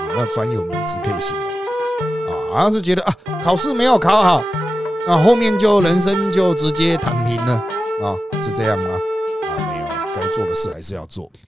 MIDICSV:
0, 0, Header, 1, 5, 480
1, 0, Start_track
1, 0, Tempo, 632244
1, 560, Time_signature, 4, 2, 24, 8
1, 8144, End_track
2, 0, Start_track
2, 0, Title_t, "Kamancheh"
2, 0, Program_c, 0, 110
2, 53, Note_on_c, 0, 69, 89
2, 124, Note_on_c, 0, 71, 75
2, 135, Note_off_c, 0, 69, 0
2, 163, Note_on_c, 0, 69, 92
2, 174, Note_off_c, 0, 71, 0
2, 428, Note_off_c, 0, 69, 0
2, 538, Note_on_c, 0, 65, 90
2, 779, Note_on_c, 0, 67, 93
2, 791, Note_off_c, 0, 65, 0
2, 848, Note_on_c, 0, 65, 80
2, 859, Note_off_c, 0, 67, 0
2, 889, Note_on_c, 0, 67, 88
2, 901, Note_off_c, 0, 65, 0
2, 1268, Note_on_c, 0, 71, 91
2, 1279, Note_off_c, 0, 67, 0
2, 1511, Note_on_c, 0, 69, 95
2, 1522, Note_off_c, 0, 71, 0
2, 1996, Note_off_c, 0, 69, 0
2, 2492, Note_on_c, 0, 67, 75
2, 2531, Note_on_c, 0, 65, 67
2, 2543, Note_off_c, 0, 67, 0
2, 2584, Note_on_c, 0, 67, 79
2, 2596, Note_off_c, 0, 65, 0
2, 2728, Note_on_c, 0, 69, 78
2, 2740, Note_off_c, 0, 67, 0
2, 3330, Note_on_c, 0, 67, 70
2, 3341, Note_off_c, 0, 69, 0
2, 3441, Note_on_c, 0, 69, 82
2, 3452, Note_off_c, 0, 67, 0
2, 3914, Note_on_c, 0, 71, 86
2, 3926, Note_off_c, 0, 69, 0
2, 3961, Note_on_c, 0, 69, 70
2, 3972, Note_off_c, 0, 71, 0
2, 4030, Note_on_c, 0, 71, 81
2, 4041, Note_off_c, 0, 69, 0
2, 4282, Note_off_c, 0, 71, 0
2, 4405, Note_on_c, 0, 67, 78
2, 4641, Note_on_c, 0, 69, 87
2, 4652, Note_off_c, 0, 67, 0
2, 5241, Note_on_c, 0, 67, 71
2, 5253, Note_off_c, 0, 69, 0
2, 5269, Note_on_c, 0, 65, 58
2, 5281, Note_off_c, 0, 67, 0
2, 5300, Note_on_c, 0, 67, 65
2, 5312, Note_off_c, 0, 65, 0
2, 5349, Note_on_c, 0, 65, 87
2, 5361, Note_off_c, 0, 67, 0
2, 5601, Note_on_c, 0, 64, 79
2, 5613, Note_off_c, 0, 65, 0
2, 5721, Note_on_c, 0, 67, 79
2, 5733, Note_off_c, 0, 64, 0
2, 5831, Note_on_c, 0, 69, 94
2, 5843, Note_off_c, 0, 67, 0
2, 6196, Note_off_c, 0, 69, 0
2, 6317, Note_on_c, 0, 67, 88
2, 6552, Note_on_c, 0, 69, 93
2, 6564, Note_off_c, 0, 67, 0
2, 7159, Note_on_c, 0, 67, 82
2, 7170, Note_off_c, 0, 69, 0
2, 7269, Note_on_c, 0, 65, 92
2, 7281, Note_off_c, 0, 67, 0
2, 7509, Note_on_c, 0, 64, 80
2, 7520, Note_off_c, 0, 65, 0
2, 7620, Note_on_c, 0, 67, 82
2, 7632, Note_off_c, 0, 64, 0
2, 7734, Note_on_c, 0, 69, 101
2, 7745, Note_off_c, 0, 67, 0
2, 8106, Note_off_c, 0, 69, 0
2, 8144, End_track
3, 0, Start_track
3, 0, Title_t, "Sitar"
3, 0, Program_c, 1, 104
3, 71, Note_on_c, 1, 69, 66
3, 103, Note_off_c, 1, 69, 0
3, 103, Note_on_c, 1, 71, 67
3, 131, Note_off_c, 1, 71, 0
3, 140, Note_on_c, 1, 69, 70
3, 182, Note_off_c, 1, 69, 0
3, 191, Note_on_c, 1, 69, 66
3, 425, Note_off_c, 1, 69, 0
3, 551, Note_on_c, 1, 65, 74
3, 789, Note_off_c, 1, 65, 0
3, 792, Note_on_c, 1, 67, 66
3, 893, Note_off_c, 1, 67, 0
3, 902, Note_on_c, 1, 67, 71
3, 954, Note_off_c, 1, 67, 0
3, 963, Note_on_c, 1, 67, 55
3, 1003, Note_off_c, 1, 67, 0
3, 1012, Note_on_c, 1, 67, 59
3, 1057, Note_off_c, 1, 67, 0
3, 1066, Note_on_c, 1, 67, 47
3, 1122, Note_off_c, 1, 67, 0
3, 1131, Note_on_c, 1, 67, 46
3, 1167, Note_off_c, 1, 67, 0
3, 1176, Note_on_c, 1, 67, 46
3, 1223, Note_off_c, 1, 67, 0
3, 1232, Note_on_c, 1, 67, 48
3, 1288, Note_off_c, 1, 67, 0
3, 1297, Note_on_c, 1, 67, 48
3, 1353, Note_off_c, 1, 67, 0
3, 1362, Note_on_c, 1, 67, 54
3, 1391, Note_off_c, 1, 67, 0
3, 1400, Note_on_c, 1, 67, 50
3, 1469, Note_off_c, 1, 67, 0
3, 1504, Note_on_c, 1, 69, 61
3, 1962, Note_off_c, 1, 69, 0
3, 2472, Note_on_c, 1, 67, 61
3, 2564, Note_off_c, 1, 67, 0
3, 2573, Note_on_c, 1, 67, 60
3, 2704, Note_off_c, 1, 67, 0
3, 2713, Note_on_c, 1, 69, 73
3, 3167, Note_off_c, 1, 69, 0
3, 3200, Note_on_c, 1, 69, 69
3, 3321, Note_off_c, 1, 69, 0
3, 3324, Note_on_c, 1, 67, 68
3, 3436, Note_off_c, 1, 67, 0
3, 3439, Note_on_c, 1, 69, 67
3, 3495, Note_off_c, 1, 69, 0
3, 3500, Note_on_c, 1, 71, 53
3, 3547, Note_on_c, 1, 69, 60
3, 3550, Note_off_c, 1, 71, 0
3, 3787, Note_off_c, 1, 69, 0
3, 3797, Note_on_c, 1, 69, 62
3, 3916, Note_on_c, 1, 71, 61
3, 3922, Note_off_c, 1, 69, 0
3, 4024, Note_off_c, 1, 71, 0
3, 4033, Note_on_c, 1, 71, 62
3, 4266, Note_off_c, 1, 71, 0
3, 4418, Note_on_c, 1, 67, 72
3, 4651, Note_off_c, 1, 67, 0
3, 4654, Note_on_c, 1, 69, 75
3, 5097, Note_off_c, 1, 69, 0
3, 5121, Note_on_c, 1, 69, 67
3, 5299, Note_off_c, 1, 69, 0
3, 5302, Note_on_c, 1, 67, 66
3, 5357, Note_off_c, 1, 67, 0
3, 5360, Note_on_c, 1, 65, 63
3, 5583, Note_off_c, 1, 65, 0
3, 5602, Note_on_c, 1, 64, 67
3, 5842, Note_off_c, 1, 64, 0
3, 5845, Note_on_c, 1, 69, 69
3, 6178, Note_off_c, 1, 69, 0
3, 6320, Note_on_c, 1, 67, 76
3, 6552, Note_off_c, 1, 67, 0
3, 6555, Note_on_c, 1, 69, 81
3, 7150, Note_off_c, 1, 69, 0
3, 7153, Note_on_c, 1, 67, 75
3, 7270, Note_off_c, 1, 67, 0
3, 7273, Note_on_c, 1, 65, 70
3, 7475, Note_off_c, 1, 65, 0
3, 7484, Note_on_c, 1, 65, 56
3, 7517, Note_off_c, 1, 65, 0
3, 7520, Note_on_c, 1, 64, 69
3, 7636, Note_off_c, 1, 64, 0
3, 7639, Note_on_c, 1, 67, 66
3, 7749, Note_off_c, 1, 67, 0
3, 7752, Note_on_c, 1, 69, 75
3, 8089, Note_off_c, 1, 69, 0
3, 8144, End_track
4, 0, Start_track
4, 0, Title_t, "Darbuka"
4, 73, Note_on_c, 9, 63, 66
4, 149, Note_off_c, 9, 63, 0
4, 432, Note_on_c, 9, 62, 21
4, 508, Note_off_c, 9, 62, 0
4, 553, Note_on_c, 9, 64, 72
4, 628, Note_off_c, 9, 64, 0
4, 918, Note_on_c, 9, 62, 23
4, 994, Note_off_c, 9, 62, 0
4, 1040, Note_on_c, 9, 62, 23
4, 1116, Note_off_c, 9, 62, 0
4, 1284, Note_on_c, 9, 62, 25
4, 1360, Note_off_c, 9, 62, 0
4, 1522, Note_on_c, 9, 64, 84
4, 1598, Note_off_c, 9, 64, 0
4, 1764, Note_on_c, 9, 63, 70
4, 1840, Note_off_c, 9, 63, 0
4, 1892, Note_on_c, 9, 62, 25
4, 1968, Note_off_c, 9, 62, 0
4, 2005, Note_on_c, 9, 63, 71
4, 2081, Note_off_c, 9, 63, 0
4, 2367, Note_on_c, 9, 62, 22
4, 2443, Note_off_c, 9, 62, 0
4, 2486, Note_on_c, 9, 64, 76
4, 2562, Note_off_c, 9, 64, 0
4, 2970, Note_on_c, 9, 62, 23
4, 3046, Note_off_c, 9, 62, 0
4, 3209, Note_on_c, 9, 62, 25
4, 3285, Note_off_c, 9, 62, 0
4, 3330, Note_on_c, 9, 62, 26
4, 3406, Note_off_c, 9, 62, 0
4, 3444, Note_on_c, 9, 64, 84
4, 3520, Note_off_c, 9, 64, 0
4, 3685, Note_on_c, 9, 63, 80
4, 3761, Note_off_c, 9, 63, 0
4, 3810, Note_on_c, 9, 62, 25
4, 3886, Note_off_c, 9, 62, 0
4, 3922, Note_on_c, 9, 63, 56
4, 3983, Note_on_c, 9, 62, 58
4, 3998, Note_off_c, 9, 63, 0
4, 4040, Note_on_c, 9, 63, 67
4, 4059, Note_off_c, 9, 62, 0
4, 4100, Note_on_c, 9, 62, 65
4, 4116, Note_off_c, 9, 63, 0
4, 4159, Note_on_c, 9, 63, 72
4, 4176, Note_off_c, 9, 62, 0
4, 4224, Note_on_c, 9, 62, 68
4, 4235, Note_off_c, 9, 63, 0
4, 4281, Note_on_c, 9, 63, 71
4, 4300, Note_off_c, 9, 62, 0
4, 4336, Note_on_c, 9, 62, 85
4, 4357, Note_off_c, 9, 63, 0
4, 4400, Note_on_c, 9, 64, 84
4, 4412, Note_off_c, 9, 62, 0
4, 4476, Note_off_c, 9, 64, 0
4, 4763, Note_on_c, 9, 62, 28
4, 4839, Note_off_c, 9, 62, 0
4, 4883, Note_on_c, 9, 62, 26
4, 4959, Note_off_c, 9, 62, 0
4, 5126, Note_on_c, 9, 62, 25
4, 5201, Note_off_c, 9, 62, 0
4, 5363, Note_on_c, 9, 64, 99
4, 5439, Note_off_c, 9, 64, 0
4, 5603, Note_on_c, 9, 63, 76
4, 5679, Note_off_c, 9, 63, 0
4, 5723, Note_on_c, 9, 62, 30
4, 5799, Note_off_c, 9, 62, 0
4, 5837, Note_on_c, 9, 63, 71
4, 5913, Note_off_c, 9, 63, 0
4, 6204, Note_on_c, 9, 62, 27
4, 6280, Note_off_c, 9, 62, 0
4, 6321, Note_on_c, 9, 64, 93
4, 6396, Note_off_c, 9, 64, 0
4, 6683, Note_on_c, 9, 62, 30
4, 6759, Note_off_c, 9, 62, 0
4, 6800, Note_on_c, 9, 62, 24
4, 6876, Note_off_c, 9, 62, 0
4, 7039, Note_on_c, 9, 62, 27
4, 7115, Note_off_c, 9, 62, 0
4, 7270, Note_on_c, 9, 64, 96
4, 7346, Note_off_c, 9, 64, 0
4, 7515, Note_on_c, 9, 63, 69
4, 7591, Note_off_c, 9, 63, 0
4, 7635, Note_on_c, 9, 62, 28
4, 7711, Note_off_c, 9, 62, 0
4, 7755, Note_on_c, 9, 63, 67
4, 7831, Note_off_c, 9, 63, 0
4, 8144, End_track
5, 0, Start_track
5, 0, Title_t, "Riq"
5, 4404, Note_on_c, 9, 54, 52
5, 4480, Note_off_c, 9, 54, 0
5, 4763, Note_on_c, 9, 54, 17
5, 4839, Note_off_c, 9, 54, 0
5, 5123, Note_on_c, 9, 54, 19
5, 5199, Note_off_c, 9, 54, 0
5, 5360, Note_on_c, 9, 54, 54
5, 5436, Note_off_c, 9, 54, 0
5, 5604, Note_on_c, 9, 54, 47
5, 5680, Note_off_c, 9, 54, 0
5, 5846, Note_on_c, 9, 54, 43
5, 5922, Note_off_c, 9, 54, 0
5, 5965, Note_on_c, 9, 54, 18
5, 6041, Note_off_c, 9, 54, 0
5, 6320, Note_on_c, 9, 54, 53
5, 6396, Note_off_c, 9, 54, 0
5, 6687, Note_on_c, 9, 54, 19
5, 6762, Note_off_c, 9, 54, 0
5, 7040, Note_on_c, 9, 54, 21
5, 7116, Note_off_c, 9, 54, 0
5, 7281, Note_on_c, 9, 54, 55
5, 7357, Note_off_c, 9, 54, 0
5, 7517, Note_on_c, 9, 54, 49
5, 7593, Note_off_c, 9, 54, 0
5, 7758, Note_on_c, 9, 54, 41
5, 7834, Note_off_c, 9, 54, 0
5, 7879, Note_on_c, 9, 54, 16
5, 7954, Note_off_c, 9, 54, 0
5, 8144, End_track
0, 0, End_of_file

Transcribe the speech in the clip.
有没有专有名词可以形容啊？好像是觉得啊，考试没有考好，那后面就人生就直接躺平了啊？是这样吗？啊，没有了，该做的事还是要做